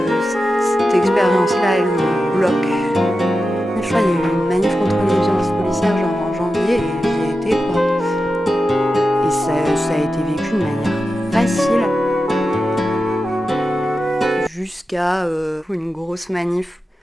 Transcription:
Already playing: C#4 G#4 C5
0.07 A#3 A#4
0.35 G#4
0.79 B3 F4
1.03 G3 G#4 B4
1.50 B3 F4 G#4
1.85 A#4
1.97 C3 D#3 A#3 D4 G4
2.47 D#3 A#3 D4
2.71 A#4
2.95 G#2 F#3 C4 F4 F#4
3.19 F#3 C4 F4
3.43 G#4
3.66 F#4
3.90 C#3 F3 C4 D#4 C5
4.17 A#4
4.56 A#4
4.62 F3 C4 D#4 G#4
4.85 G#2
5.09 F3 C4 D#4
5.62 E4
5.82 F#3 A#3 E4 G#4
6.54 A#3 E4 G#4
6.78 C#3
7.03 A#3 E4 G#4
7.51 C4 D#4 G#4
7.74 F3 C5
8.00 A#4
8.46 C4 D#4 G#4
8.69 C3
8.94 C4 D#4 G#4
9.43 E4
9.65 E3 B3 D4 G4
10.37 G3 C#4 E4
10.61 A2
10.84 G3 C#4 E4
11.32 F#3 C#4 E4
11.56 D3 F#4 C#5
11.81 B4
12.28 F#3 C#4 E4 A4
12.53 A2
12.77 F#3 C#4 E4
13.24 F#4
13.48 D3 C4 F#4 A4 B4
13.98 B4
14.21 C4 F#4 A4 B4

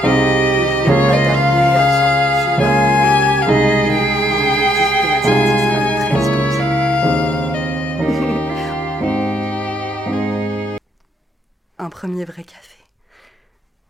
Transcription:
Already playing: C2 C4 D#4 G#4
0.03 C2 C4 D#4 G4 G#4 D#5
0.87 C#2 A#3 C#4 F4 G#4
0.91 C#5
1.12 D#5
1.34 F5
1.76 G#4
2.58 C#2 A#3 C#4 F4 G#4 G#5
3.03 G4
3.42 F5
3.47 C2 G#3 D#4 G#4 D#5
3.92 G5
5.24 C2 G#3 D#4 F4 G#4 G#5
5.71 D#4
6.12 C#2 A#3 E4 G#4 C#5
6.60 F5
7.03 D#2 C4 D#4 G#4
7.54 D#5
7.98 D#2 C#4 D#4 A#4
8.03 G4
8.51 F4
9.00 G#2 C4 D#4 G4 C5
10.06 G#2 C4 D#4 C5
10.13 G#4

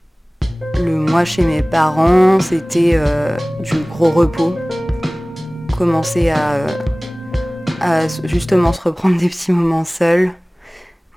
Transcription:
0.42 A#2, kick, closed hi-hat
0.61 C5
0.74 C#5, kick, closed hi-hat
1.07 G#3, cross-stick, snare, closed hi-hat
1.39 A#3 C5, kick, closed hi-hat
1.59 kick
1.74 C4, closed hi-hat
2.04 A#3 C5, kick, closed hi-hat
2.39 cross-stick, snare, closed hi-hat
2.73 D#3, closed hi-hat
2.92 kick
3.04 A#2, kick, closed hi-hat
3.24 C5
3.38 C#5, closed hi-hat
3.71 G#3, cross-stick, snare, closed hi-hat
4.04 A#3 A#4, closed hi-hat
4.23 kick
4.36 C4 C#5, closed hi-hat
4.56 C5
4.69 A#3 A#4, closed hi-hat
4.89 kick
5.03 cross-stick, snare, closed hi-hat
5.36 D#3, closed hi-hat
5.69 A#2, kick, closed hi-hat
5.88 C5
6.03 C#5, closed hi-hat
6.21 kick
6.35 G#3, cross-stick, snare, closed hi-hat
6.67 A#3 C5, closed hi-hat
6.87 kick
7.02 C4, closed hi-hat
7.32 A#3 C5, kick, closed hi-hat
7.67 cross-stick, snare, closed hi-hat
8.00 D#3, closed hi-hat
8.32 A#2, kick, closed hi-hat
8.51 C5
8.66 C#5, kick, closed hi-hat

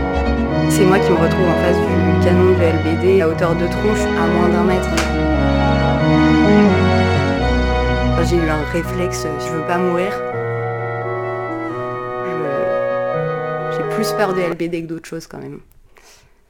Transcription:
Already playing: C#3 F#3 C#4 F#4 A#4 F#5
0.02 E3 F#3 E4
0.15 C#2 A#3 E5
0.25 C#2 F#3 A#3 C#4 D#5
0.36 C#2 A#3 E5
0.47 D#2 D#3 F#3 B3 D#4 B4 D#5 F#5
0.71 D#4
0.92 A#3 F#4 A#4 B4
1.16 E2 E3 G#3 B3 G#4 B4 C#5 E5
1.39 E4
1.62 G#3 E4 G#4 B4
1.86 F#2 D#3 F#3 B3 D#4 F#4 B4 D#5 F#5
2.11 B3
2.34 D#4 B4
2.57 F#2 D#3 A#3 A#4 C#5 F#5
2.83 C#3 A#3
3.06 B2 F#4 C#5
3.29 B1 B2 D#3 D#4 B4 D#5 F#5
3.52 F#3 B3 F#4
3.75 G#3 F#4 G#4
3.98 D#2 D#3 D#5
4.22 F#3 B3 C#5
4.44 E3 F#3 B4
4.66 C#2 C#3 D#3 F#3 A#3 F#4 A#4 D#5 E5 F#5
4.89 E3 A#3 E4
5.11 D#3 D#4 F#4
5.33 C#3 A#3 C#4 E5 F#5 G#5
5.55 F#3 A#3
5.77 E3 C#4
5.98 D#2 D#3 B3 D#4 B4 D#5 F#5
6.22 B3
6.45 G#3 F#4 G#4 D#5
6.68 F#2 C#3 F#3 A#3 F#4 A#4 C#5 E5 F#5
6.92 A#3
7.15 C#3 C#4 F#4 E5
7.38 B1 B2 D#3 B3 B4 D#5 F#5
7.64 B3
7.88 F#4
8.12 D#5
8.36 B3 C#5
8.60 F#3 B4
8.85 B2 F#4 D#5 F#5
9.10 B3
9.36 F#4
9.60 B4
9.85 D#5
10.09 B3
10.31 A#2 A#4 E5
10.55 C#4
10.78 F#4 A#4
11.01 F#4 C#5
11.23 E5
11.47 C#4 E4
11.69 B2 D#5 F#5
11.74 F#4
11.95 B3
12.19 F#4
12.44 B4 C#5
12.68 D#5
12.90 B3
13.13 D#3 B4
13.36 B3
13.59 F#4 B4
13.82 G#4 B4
14.05 D#5
14.27 B3 F#4

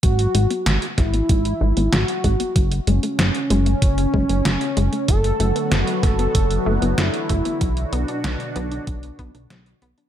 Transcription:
0.03 G#1 F#3 F#4, kick, closed hi-hat
0.19 closed hi-hat
0.35 G#1 G#3, closed hi-hat
0.50 B3, closed hi-hat
0.66 G#1 F#3, snare, closed hi-hat
0.82 closed hi-hat
0.98 G#1 G#3 E4, kick, snare, closed hi-hat
1.14 B3, closed hi-hat
1.29 G#1 F#3, kick, closed hi-hat
1.45 closed hi-hat
1.61 G#1 G#3
1.77 G#1 B3, closed hi-hat
1.93 G#1 F#3 F#4, snare, closed hi-hat
2.08 closed hi-hat
2.24 G#1 G#3, kick, closed hi-hat
2.40 B3, closed hi-hat
2.56 F#1 F#3, kick, closed hi-hat
2.72 closed hi-hat
2.87 F#1 G#3 C#4, closed hi-hat
3.03 A3, closed hi-hat
3.19 F#1 F#3, snare, closed hi-hat
3.35 closed hi-hat
3.50 F#1 G#3, closed hi-hat
3.66 A3, closed hi-hat
3.82 F#1 F#3, kick, closed hi-hat
3.98 closed hi-hat
4.14 F#1 G#3, kick
4.29 F#1 A3, closed hi-hat
4.45 F#1 F#3, snare, closed hi-hat
4.61 closed hi-hat
4.77 F#1 G#3, closed hi-hat
4.93 A3, closed hi-hat
5.08 F#1 D3 F#3 A3 B3 F#4 A4, kick, closed hi-hat
5.24 closed hi-hat
5.40 F#1 A3, closed hi-hat
5.56 B3, closed hi-hat
5.71 F#1 F#3, snare, closed hi-hat
5.87 closed hi-hat
6.03 F#1 A3 A4, kick, snare, closed hi-hat
6.19 B3, closed hi-hat
6.35 F#1 F#3, kick, closed hi-hat
6.51 closed hi-hat
6.66 F#1 A3
6.82 F#1 B3, closed hi-hat
6.98 F#1 F#3 E4, snare, closed hi-hat
7.14 closed hi-hat
7.29 F#1 A3, kick, closed hi-hat
7.45 B3, closed hi-hat
7.61 B1 B2 F#3 D4 F#4, kick, closed hi-hat
7.77 closed hi-hat
7.93 B1 B3 D4, closed hi-hat
8.08 D4, closed hi-hat
8.24 B1 F#3, snare, closed hi-hat
8.40 closed hi-hat
8.56 B1 B3, closed hi-hat
8.72 D4, closed hi-hat
8.87 B1 F#3, kick, closed hi-hat
9.03 closed hi-hat
9.19 B1 B3, kick, closed hi-hat
9.35 B1 D4, closed hi-hat
9.50 B1 F#3, snare, closed hi-hat
9.66 closed hi-hat
9.82 B1 B3, closed hi-hat
9.98 D4, closed hi-hat

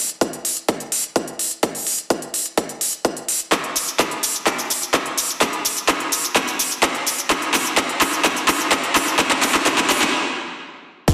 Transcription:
0.10 closed hi-hat
0.21 kick, closed hi-hat
0.33 closed hi-hat
0.45 open hi-hat
0.57 closed hi-hat
0.68 kick, closed hi-hat
0.80 closed hi-hat
0.92 open hi-hat
1.04 closed hi-hat
1.16 kick, closed hi-hat
1.28 closed hi-hat
1.39 open hi-hat
1.51 closed hi-hat
1.63 kick, closed hi-hat
1.75 open hi-hat
1.87 open hi-hat
1.99 closed hi-hat
2.10 kick, closed hi-hat
2.22 closed hi-hat
2.34 open hi-hat
2.46 closed hi-hat
2.58 kick, closed hi-hat
2.69 closed hi-hat
2.81 open hi-hat
2.93 closed hi-hat
3.05 kick, closed hi-hat
3.17 closed hi-hat
3.28 open hi-hat
3.40 closed hi-hat
3.52 kick, clap, closed hi-hat, shaker
3.64 closed hi-hat
3.76 open hi-hat, shaker
3.88 closed hi-hat, shaker
3.99 kick, clap, closed hi-hat, shaker
4.11 closed hi-hat
4.23 open hi-hat, shaker
4.35 closed hi-hat, shaker
4.46 kick, clap, closed hi-hat, shaker
4.58 closed hi-hat, shaker
4.70 open hi-hat, shaker
4.82 closed hi-hat, shaker
4.94 kick, clap, closed hi-hat, shaker
5.06 closed hi-hat
5.18 open hi-hat, shaker
5.29 closed hi-hat, shaker
5.41 kick, clap, closed hi-hat, shaker
5.53 closed hi-hat
5.65 open hi-hat, shaker
5.77 closed hi-hat, shaker
5.88 kick, clap, closed hi-hat, shaker
6.00 closed hi-hat
6.12 open hi-hat, shaker
6.24 closed hi-hat, shaker
6.36 kick, clap, closed hi-hat, shaker
6.48 closed hi-hat, shaker
6.59 open hi-hat, shaker
6.71 closed hi-hat, shaker
6.83 kick, clap, closed hi-hat, shaker
6.95 closed hi-hat
7.07 open hi-hat, shaker
7.18 closed hi-hat, shaker
7.30 kick, clap, closed hi-hat, shaker
7.42 closed hi-hat
7.54 clap, open hi-hat, shaker
7.66 closed hi-hat, shaker
7.77 kick, clap, closed hi-hat, shaker
7.89 closed hi-hat
8.01 clap, open hi-hat, shaker
8.13 closed hi-hat, shaker
8.24 kick, clap, closed hi-hat, shaker
8.36 closed hi-hat, shaker
8.48 clap, open hi-hat, shaker
8.60 closed hi-hat, shaker
8.72 kick, clap, closed hi-hat, shaker
8.84 closed hi-hat
8.95 clap, open hi-hat, shaker
9.07 closed hi-hat, shaker
9.19 kick, clap, closed hi-hat, shaker
9.31 clap, closed hi-hat
9.43 clap, open hi-hat, shaker
9.54 clap, closed hi-hat, shaker
9.66 kick, clap, closed hi-hat, shaker
9.78 clap, closed hi-hat, shaker
9.90 clap, open hi-hat, shaker
10.02 clap, shaker
11.08 E1, kick, closed hi-hat, crash, shaker

